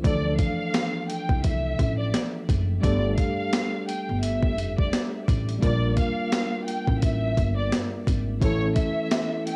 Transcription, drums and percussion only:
0.04 kick, closed hi-hat
0.39 kick, closed hi-hat
0.74 snare, closed hi-hat
1.10 closed hi-hat
1.29 kick
1.44 kick, closed hi-hat
1.79 kick, closed hi-hat
2.14 snare, closed hi-hat
2.49 kick, closed hi-hat
2.83 kick, closed hi-hat
3.18 kick, closed hi-hat
3.53 snare, closed hi-hat
3.89 closed hi-hat
4.23 closed hi-hat
4.42 kick
4.58 closed hi-hat
4.78 kick
4.93 snare, closed hi-hat
5.28 kick, closed hi-hat
5.49 closed hi-hat
5.62 kick, closed hi-hat
5.97 kick, closed hi-hat
6.32 snare, closed hi-hat
6.68 closed hi-hat
6.87 kick
7.02 kick, closed hi-hat
7.37 kick, closed hi-hat
7.72 snare, closed hi-hat
8.07 kick, closed hi-hat
8.42 kick, closed hi-hat
8.76 kick, closed hi-hat
9.11 snare, closed hi-hat
9.47 closed hi-hat

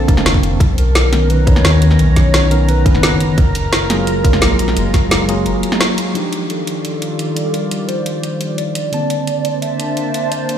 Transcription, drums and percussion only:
0.08 kick, closed hi-hat
0.17 snare
0.26 snare, closed hi-hat
0.34 kick
0.43 closed hi-hat
0.60 kick, closed hi-hat
0.78 closed hi-hat
0.95 snare, closed hi-hat
1.13 snare, closed hi-hat
1.30 closed hi-hat
1.47 kick, closed hi-hat
1.56 snare
1.65 snare, closed hi-hat
1.82 closed hi-hat
1.91 snare
1.99 closed hi-hat
2.16 kick, snare, closed hi-hat
2.34 snare, closed hi-hat
2.51 closed hi-hat
2.69 closed hi-hat
2.86 kick, closed hi-hat
2.95 snare
3.03 snare, closed hi-hat
3.20 closed hi-hat
3.38 kick, closed hi-hat
3.55 closed hi-hat
3.73 snare, closed hi-hat
3.90 snare, closed hi-hat
4.07 closed hi-hat
4.24 kick, closed hi-hat
4.33 snare
4.42 snare, closed hi-hat
4.59 closed hi-hat
4.68 snare
4.77 closed hi-hat
4.94 kick, snare, closed hi-hat
5.11 snare, closed hi-hat
5.29 closed hi-hat
5.46 closed hi-hat
5.63 closed hi-hat
5.72 snare
5.81 snare, closed hi-hat
5.98 closed hi-hat
6.15 closed hi-hat
6.33 closed hi-hat
6.50 closed hi-hat
6.67 closed hi-hat
6.85 closed hi-hat
7.02 closed hi-hat
7.19 closed hi-hat
7.37 closed hi-hat
7.54 closed hi-hat
7.71 closed hi-hat
7.89 closed hi-hat
8.06 closed hi-hat
8.23 closed hi-hat
8.41 closed hi-hat
8.58 closed hi-hat
8.75 closed hi-hat
8.93 closed hi-hat
9.10 closed hi-hat
9.27 closed hi-hat
9.45 closed hi-hat
9.62 closed hi-hat
9.80 closed hi-hat
9.97 closed hi-hat
10.14 closed hi-hat
10.32 closed hi-hat
10.49 closed hi-hat

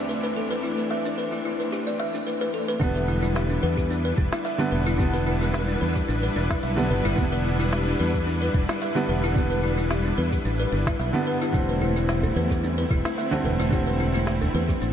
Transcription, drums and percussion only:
0.10 shaker
0.24 shaker
0.51 shaker
0.64 shaker
0.79 shaker
1.06 shaker
1.19 shaker
1.33 shaker
1.60 shaker
1.73 shaker
1.88 shaker
2.15 shaker
2.28 shaker
2.42 shaker
2.69 shaker
2.82 kick, shaker
2.97 shaker
3.24 shaker
3.36 snare, shaker
3.51 shaker
3.78 kick, shaker
3.91 shaker
4.06 shaker
4.18 kick
4.32 snare, shaker
4.46 shaker
4.60 shaker
4.87 shaker
5.00 kick, shaker
5.15 shaker
5.42 shaker
5.54 snare, shaker
5.69 shaker
5.96 kick, shaker
6.09 shaker
6.24 shaker
6.50 kick, snare, shaker
6.64 shaker
6.78 shaker
7.06 shaker
7.18 kick, shaker
7.33 shaker
7.60 shaker
7.73 snare, shaker
7.88 shaker
8.14 kick, shaker
8.28 shaker
8.43 shaker
8.54 kick
8.69 snare, shaker
8.82 shaker
8.97 shaker
9.24 shaker
9.36 kick, shaker
9.51 shaker
9.78 shaker
9.91 snare, shaker
10.05 shaker
10.32 kick, shaker
10.46 shaker
10.60 shaker
10.87 kick, snare, shaker
11.00 shaker
11.15 shaker
11.42 shaker
11.54 kick, shaker
11.69 shaker
11.81 djembe tone
11.96 shaker
12.09 snare, shaker
12.23 djembe bass, shaker
12.51 kick, djembe slap, djembe tone, shaker
12.64 shaker
12.78 djembe slap, shaker
12.91 kick, djembe tone
13.05 snare, djembe slap, shaker
13.19 shaker
13.32 djembe tone, shaker
13.45 djembe bass
13.60 shaker
13.72 kick, shaker
13.87 shaker
14.00 djembe tone
14.15 shaker
14.27 snare, shaker
14.41 djembe bass, shaker
14.69 kick, djembe tone, shaker
14.82 shaker

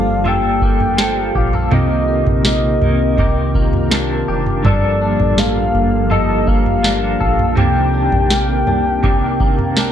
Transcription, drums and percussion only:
0.26 floor tom
0.62 kick
0.80 floor tom
0.98 snare
1.35 kick
1.53 floor tom
1.72 floor tom
2.27 floor tom
2.45 snare
2.82 floor tom
3.18 kick, floor tom
3.55 kick
3.73 floor tom
3.91 snare
4.46 floor tom
4.65 kick, floor tom
5.20 floor tom
5.38 snare
5.75 floor tom
6.11 floor tom
6.47 kick
6.66 floor tom
6.84 snare
7.21 kick
7.39 floor tom
7.57 floor tom
8.12 floor tom
8.30 snare
8.67 floor tom
9.04 kick, floor tom
9.40 kick
9.59 floor tom
9.77 snare

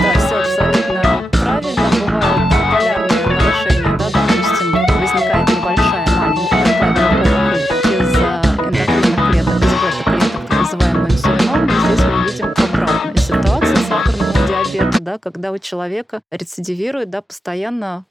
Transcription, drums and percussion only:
0.00 high conga
0.14 kick, closed hi-hat, muted conga
0.44 closed hi-hat
0.74 snare, clap, closed hi-hat, high conga
1.04 kick, closed hi-hat
1.33 kick, closed hi-hat, muted conga
1.62 open hi-hat, muted conga
1.92 snare, clap, closed hi-hat, high conga
2.22 closed hi-hat
2.37 high conga
2.50 kick, closed hi-hat, muted conga
2.80 closed hi-hat
3.10 snare, clap, closed hi-hat, high conga
3.40 kick, closed hi-hat
3.70 kick, closed hi-hat, muted conga, low conga
3.99 open hi-hat, muted conga, low conga
4.29 snare, clap, closed hi-hat, high conga
4.59 closed hi-hat
4.73 high conga
4.88 kick, closed hi-hat, muted conga
5.17 closed hi-hat
5.47 snare, clap, closed hi-hat, high conga
5.77 kick, closed hi-hat
6.06 kick, closed hi-hat, muted conga
6.36 open hi-hat, muted conga
6.65 snare, clap, closed hi-hat, high conga
6.96 closed hi-hat
7.10 high conga
7.24 kick, closed hi-hat, muted conga
7.54 open hi-hat
7.84 snare, clap, closed hi-hat, high conga
8.14 kick, closed hi-hat
8.43 kick, closed hi-hat, muted conga, low conga
8.73 open hi-hat, low conga
9.03 snare, clap, closed hi-hat, high conga
9.33 kick, open hi-hat
9.47 high conga
9.62 kick, crash, muted conga
9.91 closed hi-hat
10.21 snare, clap, closed hi-hat, high conga
10.51 closed hi-hat
10.80 kick, closed hi-hat, muted conga
11.09 kick, closed hi-hat, muted conga, low conga
11.39 snare, clap, closed hi-hat, high conga
11.70 open hi-hat
11.84 high conga
11.98 kick, closed hi-hat, muted conga
12.28 closed hi-hat
12.57 snare, clap, closed hi-hat, high conga
12.59 clap
12.87 closed hi-hat
13.16 kick, closed hi-hat, muted conga, low conga
13.45 kick, closed hi-hat, muted conga, low conga
13.76 snare, clap, closed hi-hat, high conga
14.06 kick, open hi-hat
14.20 high conga
14.34 kick, closed hi-hat, muted conga
14.64 closed hi-hat
14.93 snare, clap, closed hi-hat, high conga
14.95 clap

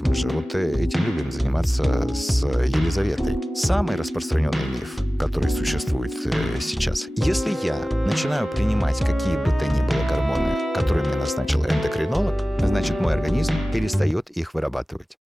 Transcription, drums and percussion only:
0.05 kick, closed hi-hat
0.30 snare, closed hi-hat
0.50 closed hi-hat
0.74 closed hi-hat
0.95 snare, closed hi-hat
1.19 closed hi-hat
1.40 closed hi-hat
1.64 kick, closed hi-hat
1.84 kick, closed hi-hat
2.09 closed hi-hat
2.29 kick
2.53 closed hi-hat
2.74 snare, closed hi-hat
2.98 closed hi-hat
3.18 closed hi-hat
3.42 closed hi-hat
3.63 kick, closed hi-hat
3.87 snare, closed hi-hat
4.08 closed hi-hat
4.32 closed hi-hat
4.53 snare, closed hi-hat
4.77 closed hi-hat
4.98 closed hi-hat
5.22 closed hi-hat
5.43 kick, closed hi-hat
5.67 snare, closed hi-hat
5.87 kick
6.12 closed hi-hat
6.32 snare, closed hi-hat
6.56 closed hi-hat
6.77 closed hi-hat
7.01 closed hi-hat
7.22 kick, closed hi-hat
7.46 snare, closed hi-hat
7.67 closed hi-hat
7.91 closed hi-hat
8.11 snare, closed hi-hat
8.36 closed hi-hat
8.56 closed hi-hat
8.80 kick, closed hi-hat
9.01 kick, closed hi-hat
9.26 closed hi-hat
9.46 kick
9.70 closed hi-hat
9.91 snare, closed hi-hat
10.15 closed hi-hat
10.35 closed hi-hat
10.59 closed hi-hat
10.80 kick, closed hi-hat
11.05 snare, closed hi-hat
11.25 closed hi-hat
11.50 closed hi-hat
11.70 snare, closed hi-hat
11.95 closed hi-hat
12.15 closed hi-hat
12.39 closed hi-hat
12.59 kick, closed hi-hat
12.84 snare, closed hi-hat
13.04 kick
13.28 closed hi-hat
13.49 snare, closed hi-hat
13.73 closed hi-hat
13.93 closed hi-hat

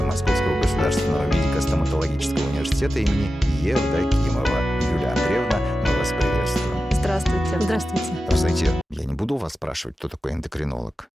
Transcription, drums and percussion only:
0.11 closed hi-hat
0.28 kick, closed hi-hat
0.63 kick, closed hi-hat
0.97 snare, closed hi-hat
1.33 kick, open hi-hat
1.67 closed hi-hat
1.84 snare
2.01 closed hi-hat
2.37 snare, closed hi-hat
2.72 kick, closed hi-hat
2.90 closed hi-hat
3.07 kick, closed hi-hat
3.42 kick, closed hi-hat
3.76 snare, closed hi-hat
4.11 kick, open hi-hat
4.29 closed hi-hat
4.47 kick, closed hi-hat
4.81 closed hi-hat
5.16 snare, closed hi-hat
5.51 kick, closed hi-hat
5.86 kick, closed hi-hat
6.21 kick, closed hi-hat
6.56 snare, closed hi-hat
6.91 kick, open hi-hat
7.26 kick, closed hi-hat
7.44 snare
7.61 closed hi-hat
7.96 snare, closed hi-hat
8.31 kick, closed hi-hat
8.48 closed hi-hat
8.65 kick, closed hi-hat

